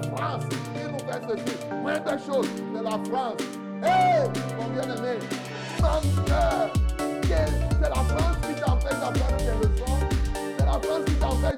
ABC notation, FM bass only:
X:1
M:4/4
L:1/16
Q:"Swing 16ths" 1/4=125
K:Glyd
V:1 name="FM bass" clef=bass
z16 | z16 | z16 | D,, z F,, z D,, A,,, z6 z F,, _B,,, z |
_B,,, z D,, z B,,, =F,,, z6 z D,, G,,, z | G,,, z C,, z G,,, D,,, z6 z C,, C,, z |]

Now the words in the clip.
France qui nous fait ceci? Moins de choses, c'est la France. Hé, mon bien-aimé, menteur. C'est la France qui t'empêche d'apprendre tes leçons. C'est la France qui t'empêche